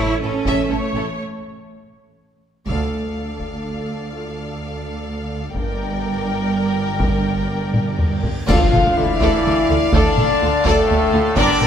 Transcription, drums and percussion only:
0, 0, Header, 1, 3, 480
1, 0, Start_track
1, 0, Tempo, 488998
1, 1170, Time_signature, 3, 2, 24, 8
1, 3099, Tempo, 480000
1, 6459, Tempo, 491803
1, 8859, Tempo, 480000
1, 11545, End_track
2, 0, Start_track
2, 0, Title_t, "Taiko and cinematic ensemble drums"
2, 446, Note_on_c, 9, 41, 65
2, 544, Note_off_c, 9, 41, 0
2, 2610, Note_on_c, 9, 41, 33
2, 2708, Note_off_c, 9, 41, 0
2, 3334, Note_on_c, 9, 41, 25
2, 3434, Note_off_c, 9, 41, 0
2, 5493, Note_on_c, 9, 41, 49
2, 5593, Note_off_c, 9, 41, 0
2, 6931, Note_on_c, 9, 41, 82
2, 7028, Note_off_c, 9, 41, 0
2, 7652, Note_on_c, 9, 47, 58
2, 7750, Note_off_c, 9, 47, 0
2, 7894, Note_on_c, 9, 45, 67
2, 7992, Note_off_c, 9, 45, 0
2, 8136, Note_on_c, 9, 43, 68
2, 8234, Note_off_c, 9, 43, 0
2, 8377, Note_on_c, 9, 41, 98
2, 8475, Note_off_c, 9, 41, 0
2, 8611, Note_on_c, 9, 47, 55
2, 8709, Note_off_c, 9, 47, 0
2, 9085, Note_on_c, 9, 41, 86
2, 9185, Note_off_c, 9, 41, 0
2, 9813, Note_on_c, 9, 41, 100
2, 9913, Note_off_c, 9, 41, 0
2, 10058, Note_on_c, 9, 47, 57
2, 10158, Note_off_c, 9, 47, 0
2, 10530, Note_on_c, 9, 41, 85
2, 10630, Note_off_c, 9, 41, 0
2, 11250, Note_on_c, 9, 41, 100
2, 11350, Note_off_c, 9, 41, 0
2, 11500, Note_on_c, 9, 47, 58
2, 11545, Note_off_c, 9, 47, 0
2, 11545, End_track
3, 0, Start_track
3, 0, Title_t, "Drums"
3, 8381, Note_on_c, 9, 35, 76
3, 8381, Note_on_c, 9, 49, 67
3, 8479, Note_off_c, 9, 35, 0
3, 8479, Note_off_c, 9, 49, 0
3, 11545, End_track
0, 0, End_of_file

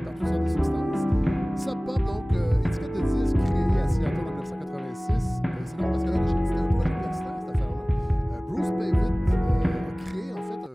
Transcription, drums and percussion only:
0, 0, Header, 1, 2, 480
1, 0, Start_track
1, 0, Tempo, 697674
1, 387, Time_signature, 4, 2, 24, 8
1, 7336, End_track
2, 0, Start_track
2, 0, Title_t, "Drums"
2, 139, Note_on_c, 9, 42, 52
2, 208, Note_off_c, 9, 42, 0
2, 317, Note_on_c, 9, 42, 41
2, 386, Note_off_c, 9, 42, 0
2, 392, Note_on_c, 9, 42, 74
2, 461, Note_off_c, 9, 42, 0
2, 641, Note_on_c, 9, 42, 79
2, 710, Note_off_c, 9, 42, 0
2, 770, Note_on_c, 9, 36, 92
2, 839, Note_off_c, 9, 36, 0
2, 851, Note_on_c, 9, 42, 75
2, 870, Note_on_c, 9, 38, 112
2, 920, Note_off_c, 9, 42, 0
2, 939, Note_off_c, 9, 38, 0
2, 1116, Note_on_c, 9, 42, 64
2, 1185, Note_off_c, 9, 42, 0
2, 1350, Note_on_c, 9, 36, 93
2, 1369, Note_on_c, 9, 42, 86
2, 1418, Note_off_c, 9, 36, 0
2, 1438, Note_off_c, 9, 42, 0
2, 1585, Note_on_c, 9, 36, 80
2, 1595, Note_on_c, 9, 42, 62
2, 1654, Note_off_c, 9, 36, 0
2, 1664, Note_off_c, 9, 42, 0
2, 1730, Note_on_c, 9, 36, 84
2, 1799, Note_off_c, 9, 36, 0
2, 1823, Note_on_c, 9, 38, 97
2, 1837, Note_on_c, 9, 42, 78
2, 1892, Note_off_c, 9, 38, 0
2, 1906, Note_off_c, 9, 42, 0
2, 2059, Note_on_c, 9, 42, 53
2, 2128, Note_off_c, 9, 42, 0
2, 2238, Note_on_c, 9, 42, 40
2, 2306, Note_on_c, 9, 36, 109
2, 2307, Note_off_c, 9, 42, 0
2, 2311, Note_on_c, 9, 42, 72
2, 2375, Note_off_c, 9, 36, 0
2, 2380, Note_off_c, 9, 42, 0
2, 2539, Note_on_c, 9, 36, 93
2, 2562, Note_on_c, 9, 42, 73
2, 2608, Note_off_c, 9, 36, 0
2, 2631, Note_off_c, 9, 42, 0
2, 2690, Note_on_c, 9, 36, 85
2, 2759, Note_off_c, 9, 36, 0
2, 2773, Note_on_c, 9, 42, 77
2, 2793, Note_on_c, 9, 38, 107
2, 2842, Note_off_c, 9, 42, 0
2, 2861, Note_off_c, 9, 38, 0
2, 3038, Note_on_c, 9, 42, 58
2, 3107, Note_off_c, 9, 42, 0
2, 3290, Note_on_c, 9, 42, 90
2, 3359, Note_off_c, 9, 42, 0
2, 3505, Note_on_c, 9, 36, 80
2, 3515, Note_on_c, 9, 42, 74
2, 3573, Note_off_c, 9, 36, 0
2, 3584, Note_off_c, 9, 42, 0
2, 3744, Note_on_c, 9, 38, 88
2, 3758, Note_on_c, 9, 42, 77
2, 3812, Note_off_c, 9, 38, 0
2, 3826, Note_off_c, 9, 42, 0
2, 3981, Note_on_c, 9, 42, 54
2, 4050, Note_off_c, 9, 42, 0
2, 4157, Note_on_c, 9, 42, 43
2, 4226, Note_off_c, 9, 42, 0
2, 4232, Note_on_c, 9, 42, 75
2, 4301, Note_off_c, 9, 42, 0
2, 4383, Note_on_c, 9, 42, 45
2, 4452, Note_off_c, 9, 42, 0
2, 4483, Note_on_c, 9, 42, 79
2, 4552, Note_off_c, 9, 42, 0
2, 4611, Note_on_c, 9, 36, 92
2, 4680, Note_off_c, 9, 36, 0
2, 4696, Note_on_c, 9, 42, 80
2, 4715, Note_on_c, 9, 38, 111
2, 4765, Note_off_c, 9, 42, 0
2, 4784, Note_off_c, 9, 38, 0
2, 4855, Note_on_c, 9, 38, 34
2, 4924, Note_off_c, 9, 38, 0
2, 4960, Note_on_c, 9, 42, 63
2, 5029, Note_off_c, 9, 42, 0
2, 5190, Note_on_c, 9, 36, 92
2, 5213, Note_on_c, 9, 42, 96
2, 5259, Note_off_c, 9, 36, 0
2, 5281, Note_off_c, 9, 42, 0
2, 5426, Note_on_c, 9, 36, 82
2, 5439, Note_on_c, 9, 42, 72
2, 5495, Note_off_c, 9, 36, 0
2, 5508, Note_off_c, 9, 42, 0
2, 5571, Note_on_c, 9, 36, 87
2, 5640, Note_off_c, 9, 36, 0
2, 6146, Note_on_c, 9, 36, 108
2, 6154, Note_on_c, 9, 42, 73
2, 6215, Note_off_c, 9, 36, 0
2, 6223, Note_off_c, 9, 42, 0
2, 6380, Note_on_c, 9, 36, 84
2, 6404, Note_on_c, 9, 42, 76
2, 6449, Note_off_c, 9, 36, 0
2, 6473, Note_off_c, 9, 42, 0
2, 6531, Note_on_c, 9, 36, 98
2, 6600, Note_off_c, 9, 36, 0
2, 6616, Note_on_c, 9, 42, 82
2, 6636, Note_on_c, 9, 38, 109
2, 6685, Note_off_c, 9, 42, 0
2, 6705, Note_off_c, 9, 38, 0
2, 6881, Note_on_c, 9, 42, 56
2, 6949, Note_off_c, 9, 42, 0
2, 7133, Note_on_c, 9, 42, 93
2, 7202, Note_off_c, 9, 42, 0
2, 7336, End_track
0, 0, End_of_file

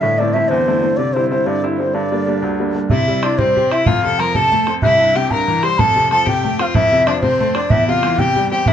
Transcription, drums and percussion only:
0, 0, Header, 1, 2, 480
1, 0, Start_track
1, 0, Tempo, 320000
1, 39, Time_signature, 6, 3, 24, 8
1, 13086, End_track
2, 0, Start_track
2, 0, Title_t, "Bodhran"
2, 4345, Note_on_c, 9, 64, 72
2, 4495, Note_off_c, 9, 64, 0
2, 4615, Note_on_c, 9, 64, 25
2, 4765, Note_off_c, 9, 64, 0
2, 4842, Note_on_c, 9, 64, 61
2, 4992, Note_off_c, 9, 64, 0
2, 5077, Note_on_c, 9, 64, 86
2, 5227, Note_off_c, 9, 64, 0
2, 5350, Note_on_c, 9, 64, 30
2, 5500, Note_off_c, 9, 64, 0
2, 5572, Note_on_c, 9, 64, 59
2, 5722, Note_off_c, 9, 64, 0
2, 5795, Note_on_c, 9, 64, 83
2, 5945, Note_off_c, 9, 64, 0
2, 6060, Note_on_c, 9, 64, 25
2, 6210, Note_off_c, 9, 64, 0
2, 6294, Note_on_c, 9, 64, 55
2, 6444, Note_off_c, 9, 64, 0
2, 6523, Note_on_c, 9, 64, 71
2, 6673, Note_off_c, 9, 64, 0
2, 6776, Note_on_c, 9, 64, 29
2, 6926, Note_off_c, 9, 64, 0
2, 7004, Note_on_c, 9, 64, 51
2, 7154, Note_off_c, 9, 64, 0
2, 7234, Note_on_c, 9, 64, 63
2, 7384, Note_off_c, 9, 64, 0
2, 7500, Note_on_c, 9, 64, 24
2, 7650, Note_off_c, 9, 64, 0
2, 7959, Note_on_c, 9, 64, 69
2, 8109, Note_off_c, 9, 64, 0
2, 8218, Note_on_c, 9, 64, 26
2, 8368, Note_off_c, 9, 64, 0
2, 8445, Note_on_c, 9, 64, 49
2, 8595, Note_off_c, 9, 64, 0
2, 8685, Note_on_c, 9, 64, 69
2, 8835, Note_off_c, 9, 64, 0
2, 8943, Note_on_c, 9, 64, 22
2, 9093, Note_off_c, 9, 64, 0
2, 9168, Note_on_c, 9, 64, 49
2, 9318, Note_off_c, 9, 64, 0
2, 9402, Note_on_c, 9, 64, 81
2, 9552, Note_off_c, 9, 64, 0
2, 9663, Note_on_c, 9, 64, 31
2, 9813, Note_off_c, 9, 64, 0
2, 9892, Note_on_c, 9, 64, 61
2, 10042, Note_off_c, 9, 64, 0
2, 10121, Note_on_c, 9, 64, 79
2, 10271, Note_off_c, 9, 64, 0
2, 10380, Note_on_c, 9, 64, 26
2, 10530, Note_off_c, 9, 64, 0
2, 10606, Note_on_c, 9, 64, 60
2, 10756, Note_off_c, 9, 64, 0
2, 10839, Note_on_c, 9, 64, 75
2, 10989, Note_off_c, 9, 64, 0
2, 11096, Note_on_c, 9, 64, 31
2, 11246, Note_off_c, 9, 64, 0
2, 11322, Note_on_c, 9, 64, 67
2, 11472, Note_off_c, 9, 64, 0
2, 11554, Note_on_c, 9, 64, 84
2, 11704, Note_off_c, 9, 64, 0
2, 11812, Note_on_c, 9, 64, 25
2, 11962, Note_off_c, 9, 64, 0
2, 12045, Note_on_c, 9, 64, 62
2, 12195, Note_off_c, 9, 64, 0
2, 12274, Note_on_c, 9, 64, 75
2, 12424, Note_off_c, 9, 64, 0
2, 12536, Note_on_c, 9, 64, 28
2, 12686, Note_off_c, 9, 64, 0
2, 12990, Note_on_c, 9, 64, 67
2, 13086, Note_off_c, 9, 64, 0
2, 13086, End_track
0, 0, End_of_file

